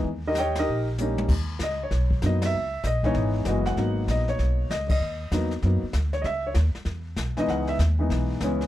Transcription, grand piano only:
X:1
M:4/4
L:1/8
Q:"Swing" 1/4=194
K:G#m
V:1 name="Grand piano"
z [D=GAd] [Gcd=g] [DGAd]2 z3 | z2 d c3 d e- | e2 d c3 d f- | f2 d c3 d [=d^d]- |
[=d^d]2 z4 z c | [de] c z4 z d | f e z6 |]
V:2 name="Grand piano"
z6 [=G,A,CD]2 | z6 [F,A,B,D]2 | z3 [E,G,B,D]3 [E,G,B,F]2 | [F,A,B,D]4- [F,A,B,D] z3 |
z2 [F,A,B,D] z [F,A,B,D] z3 | z6 z [E,G,B,D]- | [E,G,B,D]2 z [E,G,B,D]3 [E,G,B,C]2 |]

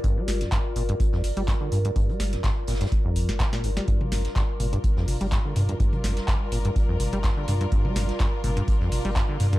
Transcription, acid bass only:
X:1
M:4/4
L:1/16
Q:"Swing 16ths" 1/4=125
K:Gm
V:1 name="Acid bass" clef=bass
G,, G,2 F,, G,, z B,, G,, z F,, z G, G,, D, G,, G,, | G,, G,2 F,, G,, z B,, G,, z F,,2 A,, B,, B,, G,, G, | G,, G, F,, z G,, z B,, G,, z F,, z G, G,, D, G,, G,, | G,, G, F,, z G,, z B,, G,, z F,, z G, G,, D, G,, G,, |
G,, G, F,, z G,, z B,, G,, z F,, z G, G,, D, G,, G,, |]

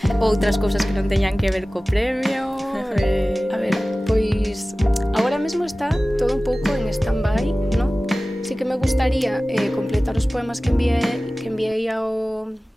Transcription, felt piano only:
X:1
M:4/4
L:1/16
Q:"Swing 16ths" 1/4=82
K:Cdor
V:1 name="Felt piano"
[G,DABf]2 [G,DAB=ef]6 z8 | [K:Gm] [G,DABf]3 z [G,DABf]4 z2 [G,DGBf]4 z2 | [D,DF_Ac]3 z [D,DFAB]4 [G,DFA=B]2 [G,=B,DFA]4 z2 | [C,CDEB]3 z [C,CDEAB]4 z2 [C,CDEF]4 z2 |]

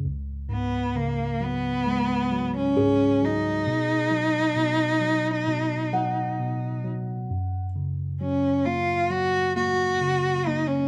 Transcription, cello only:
X:1
M:4/4
L:1/16
Q:1/4=66
K:F#
V:1 name="Cello"
z2 B,2 A,2 B,4- B, C3 D2- | D12- D2 z2 | z4 C2 E2 F2 F4 D C |]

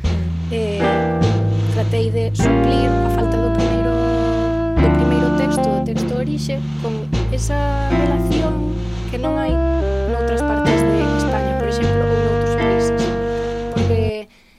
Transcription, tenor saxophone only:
X:1
M:4/4
L:1/16
Q:"Swing" 1/4=51
K:C
V:1 name="Tenor saxophone"
z8 F2 E6 | D2 C2 z8 z3 _E | E G, _B, D E D C B,8- B, |]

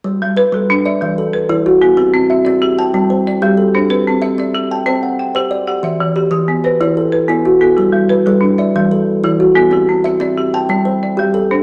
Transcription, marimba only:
X:1
M:12/8
L:1/8
Q:3/8=124
K:G
V:1 name="Marimba"
z2 B A2 e3 B3 A | G2 e d2 a3 d3 c | B2 e d2 a3 g3 f | e2 G F2 c3 B3 A |
G2 B A2 e3 z3 A | G2 e d2 a3 d3 c |]
V:2 name="Marimba"
z G,2 z D2 G, z2 E,2 B,- | B, C2 z G2 C z2 G,2 D- | D C2 z G2 C2 z G2 G- | G E,2 z B,2 E,2 z B,2 B,- |
B, G,2 z D2 G, z2 E,2 B,- | B, C2 z G2 C z2 G,2 D |]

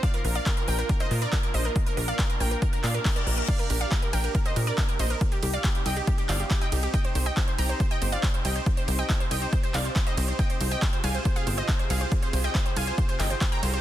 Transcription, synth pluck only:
X:1
M:4/4
L:1/16
Q:1/4=139
K:Fdor
V:1 name="Synth pluck"
[df] B B [df] B B [Bg] B B [ce] B [Bd] B B [ce] B | z B B [df] B B [Bg] B B B [df] B B [Bd] B B | [df] B B [df] B B [Bg] B B [ce] B [Bd] B B [ce] B | z G G [df] G G [eg] G G G [df] G G [eg] G G |
[eg] c c [eg] c c [gb] c c [eg] c [df] c c [eg] c | z c c [eg] c c [eg] c c c [df] c c [ce] c c | [eg] c c [eg] c c [fa] c c [Af] c [ce] c c [Af] c | z c c [eg] c c [fa] c c c [eg] c c [gb] c c |]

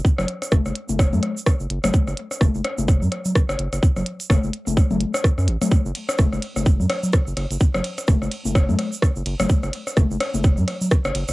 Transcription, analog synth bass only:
X:1
M:4/4
L:1/16
Q:"Swing 16ths" 1/4=127
K:F#m
V:1 name="Analog synth bass" clef=bass
z F,,, z2 F,,, F,,, z F,,,2 F,, z3 F,,, F,,, F,,, | z F,,, z2 F,,, F,,, z F,,,2 F,, z3 F,,, F,,, F,,, | z F,,, z2 F,,, F,,, z F,,, z F,,, z3 F,, A,,, z | z F,,, z2 F,,, F,,, z F,,,2 F,, z3 F,,, F,,, F,,, |
z F,,, z2 F,,, F,,, z F,,,2 F,, z3 F,,, F,,, F,,, | z F,,, z2 F,,, F,,, z F,,,2 F,, z3 F,,, F,,, F,,, |]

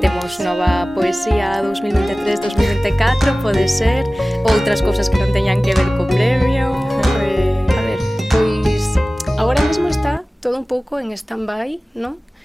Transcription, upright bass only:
X:1
M:4/4
L:1/8
Q:1/4=94
K:Gblyd
V:1 name="Upright bass" clef=bass
z8 | G,,, G,,, B,,, G,,, D,, B,,, D,, A,,, | _C,, C,, B,,, C,,2 D,,2 G,,, | A,,, A,,, C,, A,,, E,, C,, E,, C,, |]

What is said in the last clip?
temos nova poesía 2023-2024, pode ser, outras cousas que non teñan que ver co premio. eh... A ver, pois agora mesmo está todo un pouco en stand-by, non?